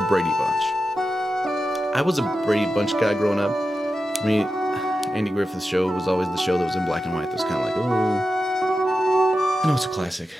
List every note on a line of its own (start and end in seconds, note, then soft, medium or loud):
0.00 0.96 F#4 medium
0.00 2.88 A4 medium
0.00 2.18 B4 medium
0.00 0.96 A5 loud
0.96 4.20 F#4 medium
0.96 1.48 F#5 medium
1.44 2.91 D4 medium
1.44 1.94 D5 medium
2.19 2.33 E4 medium
2.19 2.28 E5 medium
2.26 2.36 F#5 medium
2.33 2.86 E4 medium
2.33 2.96 E5 medium
2.86 6.34 E4 soft
2.91 3.42 D4 medium
2.91 3.43 D5 medium
3.42 7.15 D4 medium
3.42 3.95 D5 medium
3.93 4.45 E5 medium
4.39 4.47 F#4 medium
4.43 4.53 F#4 soft
4.43 5.17 F#5 medium
4.53 4.62 F#4 soft
4.62 4.69 F#4 soft
4.69 4.76 F#4 soft
4.76 4.83 F#4 soft
4.83 4.90 F#4 soft
4.91 4.99 F#4 soft
4.99 6.37 F#4 soft
5.84 5.93 B5 medium
5.88 8.81 A4 medium
5.88 6.42 A5 medium
6.37 7.12 F#4 medium
6.37 7.38 F#5 medium
7.12 7.90 F#4 medium
7.37 10.05 E4 medium
7.37 7.89 E5 medium
7.88 8.61 F#4 medium
7.88 8.85 F#5 medium
8.62 8.68 F#4 medium
8.69 8.77 F#4 medium
8.77 8.84 F#4 soft
8.85 8.90 F#4 soft
8.85 9.32 A5 medium
8.91 8.98 F#4 soft
8.99 9.06 F#4 soft
9.07 9.13 F#4 soft
9.13 9.18 F#4 soft
9.18 10.05 F#4 soft
9.33 10.05 D5 medium
9.33 9.80 D6 medium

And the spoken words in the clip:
Brady Bunch. I was a Brady Bunch guy growing up. For me, Andy Griffith's show was always the show that was in black and white. That was kind of like, oh, I know it's a classic,